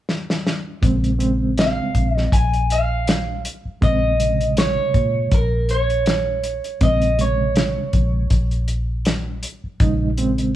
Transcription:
0.09 snare
0.30 snare
0.47 snare
0.81 fingered electric bass A#1, reed electric piano C#3 G#3 C4, kick, closed hi-hat
1.04 closed hi-hat
1.19 reed electric piano C#3 G#3 C4, closed hi-hat
1.58 clean electric guitar F5, snare, closed hi-hat
1.95 fingered electric bass A#1, kick, closed hi-hat
2.15 clean electric guitar D#5, snare
2.32 fingered electric bass A#1, clean electric guitar G#5, kick, closed hi-hat
2.54 closed hi-hat
2.70 clean electric guitar F5, closed hi-hat
3.07 snare, closed hi-hat
3.45 closed hi-hat
3.65 muted fingered electric bass stroke
3.81 fingered electric bass A#1, reed electric piano C#3 G#3 C4, clean electric guitar D#5, kick, closed hi-hat
4.19 reed electric piano C3 C#3 G#3, closed hi-hat
4.41 closed hi-hat
4.57 clean electric guitar C#5, snare, closed hi-hat
4.94 fingered electric bass A#2, kick, closed hi-hat
5.32 fingered electric bass A#1, clean electric guitar A#4, kick, closed hi-hat
5.69 clean electric guitar C#5, closed hi-hat
5.90 closed hi-hat
6.06 snare, closed hi-hat
6.44 closed hi-hat
6.64 closed hi-hat
6.81 fingered electric bass A#1, reed electric piano C#3 G#3 C4, clean electric guitar D#5, kick, closed hi-hat
7.02 closed hi-hat
7.18 reed electric piano C3 C#3 G#3, clean electric guitar C#5, closed hi-hat
7.56 snare, closed hi-hat
7.93 fingered electric bass A#1, kick, closed hi-hat
8.30 fingered electric bass A#1, kick, closed hi-hat
8.51 closed hi-hat
8.68 closed hi-hat
9.05 snare, closed hi-hat
9.43 closed hi-hat
9.64 muted fingered electric bass stroke
9.80 fingered electric bass A#1, reed electric piano C#3 G#3 D#4, kick, closed hi-hat
10.18 reed electric piano C#3 G#3 C4, closed hi-hat
10.38 closed hi-hat

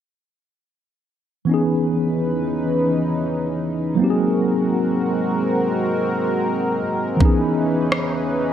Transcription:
1.45 tine electric piano E3 B3, analog synth pad E3 C#4 D#4 B4
1.49 tine electric piano C#4 D#4
1.54 tine electric piano G#4
3.95 tine electric piano F#3 A#3, analog synth pad G#3 C4 A#4
3.99 tine electric piano C4 D#4, analog synth pad F#4
4.04 tine electric piano G4
4.10 tine electric piano G#4
7.17 tine electric piano E3 B3, analog synth pad E3 C#4 D#4 B4, kick
7.21 tine electric piano C#4 D#4
7.25 tine electric piano G#4
7.92 cross-stick

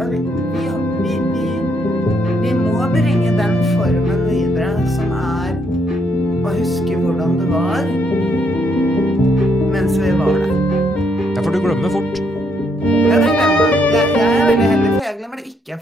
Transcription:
Already playing: grand piano F2 C3 C4 F4, cello F3, violin A4
0.11 grand piano C3
0.32 grand piano G2, cello E3, violin C5
0.55 grand piano E4
0.76 grand piano C4
0.98 grand piano G3
1.20 grand piano C4
1.42 grand piano E4
1.63 grand piano C4
1.84 grand piano G3
2.05 grand piano A2, cello F3
2.28 grand piano F4
2.50 grand piano C4
2.71 grand piano A3
2.92 grand piano A#2, violin D5
3.15 grand piano F4
3.37 grand piano D4
3.61 grand piano F3
3.84 grand piano C2, violin A4
4.07 grand piano F4
4.30 grand piano C4
4.53 grand piano C3
4.77 grand piano C2, cello E3, violin G4
4.99 grand piano E4
5.22 grand piano C4
5.46 grand piano G2
5.68 grand piano F2, cello F3, violin A4
5.90 grand piano F4
6.13 grand piano C4
6.35 grand piano C3
6.58 grand piano C4
6.81 grand piano F4
7.03 grand piano C4
7.24 grand piano C3
7.46 grand piano G2, violin A#4
7.69 grand piano E4
7.90 grand piano C4
8.11 grand piano G3
8.33 cello E3, grand piano C4
8.54 grand piano E4
8.76 grand piano C4
8.97 grand piano G3
9.18 grand piano C2, cello G3, violin A4
9.40 grand piano G4
9.61 grand piano D#4
9.83 grand piano G2
10.04 grand piano D2, violin A#4
10.26 grand piano G4 A#4
10.49 grand piano D2, cello F#3, violin C5
10.71 grand piano F#4 C5
10.95 grand piano G2, cello G3, violin A#4
11.18 grand piano G4
11.42 grand piano D4
11.65 grand piano D3
11.88 grand piano D4
12.12 grand piano G4
12.36 grand piano D4
12.59 grand piano D3
12.82 grand piano G2, cello A#3, violin A#4
12.93 grand piano D4
13.05 grand piano A#4
13.15 grand piano D5
13.26 cello D#4, violin D#5, grand piano G5
13.37 grand piano A#5
13.48 grand piano G5
13.60 grand piano A#4
13.71 grand piano D3, cello D4, violin D5
13.83 grand piano D4
13.93 grand piano A#4
14.04 grand piano D5
14.14 cello A#3, violin A#4, grand piano G5
14.26 grand piano A#5
14.37 grand piano G5
14.48 grand piano A#4
14.58 grand piano G2, cello G3, violin G4
14.70 grand piano C4
14.81 grand piano A4
14.93 grand piano C5

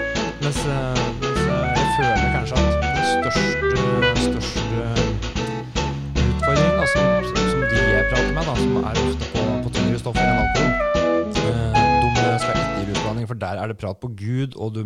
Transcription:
Already playing: upright bass A1, clarinet C#5
0.15 steel-string acoustic guitar C#3 E3 A3 C#4 A4, kick, snare, hi-hat pedal
0.41 snare
0.55 upright bass E1, steel-string acoustic guitar C#3 E3 A3 C#4 A4, brush sweep, kick, snare
0.95 steel-string acoustic guitar C#3 E3 A3 C#4 A4, kick, snare, hi-hat pedal
1.22 clarinet G#4, snare
1.36 upright bass D2, steel-string acoustic guitar D3 F#3 A3 E4 F#4, clarinet A4, brush sweep, kick, snare
1.50 clarinet D5
1.64 clarinet F#5
1.75 upright bass B1, steel-string acoustic guitar D3 F#3 A3 E4 F#4, clarinet A5, kick, snare, hi-hat pedal
2.01 clarinet G5, snare
2.15 upright bass C#2, steel-string acoustic guitar D3 F#3 A3 E4 F#4, clarinet F#5, brush sweep, kick, snare
2.42 clarinet A4
2.55 upright bass D2, steel-string acoustic guitar D3 F#3 A3 E4 F#4, clarinet D5, kick, snare, hi-hat pedal
2.81 clarinet F#5, snare
2.94 upright bass E2, steel-string acoustic guitar E3 G3 B3 F#4, clarinet G5, brush sweep, kick, snare
3.22 clarinet E5
3.35 upright bass D2, steel-string acoustic guitar E3 G3 B3 F#4, clarinet B4, kick, snare, hi-hat pedal
3.62 clarinet G4
3.75 upright bass C#2, steel-string acoustic guitar E3 G3 B3 F#4, clarinet F#4, brush sweep, kick, snare
4.02 clarinet B4
4.15 upright bass B1, steel-string acoustic guitar E3 G3 B3 F#4, kick, snare, hi-hat pedal
4.42 snare
4.55 upright bass A1, steel-string acoustic guitar C#3 E3 A3 C#4 A4, brush sweep, kick, snare
4.95 upright bass A1, steel-string acoustic guitar C#3 E3 A3 C#4 A4, kick, snare, hi-hat pedal
5.22 snare
5.35 upright bass B1, steel-string acoustic guitar C#3 E3 A3 C#4 A4, brush sweep, kick, snare
5.75 upright bass C#2, steel-string acoustic guitar C#3 E3 A3 C#4 A4, kick, snare, hi-hat pedal
6.15 upright bass D2, steel-string acoustic guitar D3 F#3 A3 D4 F#4, brush sweep, kick, snare
6.42 clarinet E5
6.55 steel-string acoustic guitar D3 F#3 A3 D4 F#4, clarinet D5, kick, snare, hi-hat pedal
6.81 clarinet C#5
6.95 upright bass B1, steel-string acoustic guitar D3 F#3 A3 D4 F#4, clarinet D5, brush sweep, kick, snare
7.20 clarinet F#4
7.35 upright bass A1, steel-string acoustic guitar D3 F#3 A3 D4 F#4, clarinet A4, kick, snare, hi-hat pedal
7.62 clarinet C#5
7.75 upright bass G1, steel-string acoustic guitar D3 G3 B3 D4 G4, brush sweep, kick, snare
8.15 steel-string acoustic guitar D3 G3 B3 D4 G4, kick, snare, hi-hat pedal
8.41 snare
8.55 upright bass D2, steel-string acoustic guitar D3 G3 B3 D4 G4, brush sweep, kick, snare
8.95 steel-string acoustic guitar D3 G3 B3 D4 G4, kick, snare, hi-hat pedal
9.21 snare
9.35 upright bass B1, steel-string acoustic guitar B2 F#3 A3 D#4 F#4, brush sweep, kick, snare
9.74 steel-string acoustic guitar B2 F#3 A3 D#4 F#4, kick, snare, hi-hat pedal
10.15 upright bass F#1, steel-string acoustic guitar B2 F#3 A3 D#4 F#4, clarinet F#5, brush sweep, kick, snare
10.41 kick
10.54 steel-string acoustic guitar B2 F#3 A3 D#4 F#4, clarinet E5, kick, snare, hi-hat pedal
10.81 clarinet D5
10.94 upright bass E2, steel-string acoustic guitar E3 G#3 B3 E4 G#4, brush sweep, kick, snare
11.35 upright bass D2, steel-string acoustic guitar E3 G#3 B3 E4 G#4, kick, snare, hi-hat pedal
11.75 upright bass C#2, steel-string acoustic guitar E3 G#3 B3 E4 G#4, clarinet G#5, brush sweep, kick, snare
12.15 upright bass B1, steel-string acoustic guitar E3 G#3 B3 E4 G#4, clarinet F#5, kick, snare, hi-hat pedal
12.40 clarinet E5, snare
12.54 upright bass A1, steel-string acoustic guitar C#3 E3 A3 C#4 A4, brush sweep, kick, snare
12.94 steel-string acoustic guitar C#3 E3 A3 C#4 A4, kick, snare, hi-hat pedal

